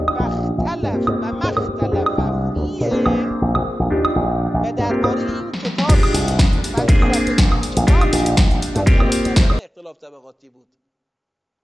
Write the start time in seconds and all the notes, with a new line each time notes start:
Already playing: D4 D#4 F4 G4
0.08 muted slap bass stroke, high woodblock
0.19 A#1
0.58 A#1
0.83 G2
0.93 A#3 C4 F4 G4
1.07 G#2, high woodblock
1.32 muted slap bass stroke
1.43 G#2
1.57 G#2, high woodblock
1.68 muted slap bass stroke
1.82 G#2
1.92 F2 G#3 D4 F4 G4
2.06 high woodblock
2.18 C2
2.56 D2
2.67 muted slap bass stroke
2.81 A#2
2.91 A#3 C4 D4 G#4, muted slap bass stroke
3.06 A#1, high woodblock
3.31 muted slap bass stroke
3.42 A#1
3.55 A#1, high woodblock
3.67 muted slap bass stroke
3.80 A#1
3.90 D#2 D4 D#4 F4 G4
4.04 muted slap bass stroke, high woodblock
4.16 A#1
4.54 A#1
4.79 G2
4.89 A#3 C4 F4 G4
5.04 G#2, high woodblock
5.29 muted slap bass stroke
5.54 snare
5.65 snare
5.78 snare
5.89 F2 G#3 D4 F4 G4, kick, closed hi-hat, crash
6.03 closed hi-hat, high woodblock
6.14 C2, open hi-hat
6.28 closed hi-hat
6.39 kick, snare, closed hi-hat
6.52 D2, closed hi-hat
6.64 muted slap bass stroke, open hi-hat
6.77 A#2, closed hi-hat
6.88 A#3 C4 D4 G#4, muted slap bass stroke, kick, closed hi-hat
7.02 A#1, high woodblock
7.13 open hi-hat
7.27 muted slap bass stroke, closed hi-hat
7.38 A#1, kick, snare, closed hi-hat
7.52 A#1, high woodblock
7.63 open hi-hat
7.77 A#1, closed hi-hat
7.87 D#2 D4 D#4 F4 G4, kick, closed hi-hat
8.01 muted slap bass stroke, closed hi-hat, high woodblock
8.13 A#1, open hi-hat
8.26 closed hi-hat
8.37 kick, snare, closed hi-hat
8.51 A#1, closed hi-hat
8.62 muted slap bass stroke, open hi-hat
8.76 G2, closed hi-hat
8.86 A#3 C4 F4 G4, kick, closed hi-hat
9.00 G#2, high woodblock
9.12 open hi-hat
9.25 muted slap bass stroke, closed hi-hat
9.36 G#2, kick, snare, closed hi-hat
9.50 G#2, high woodblock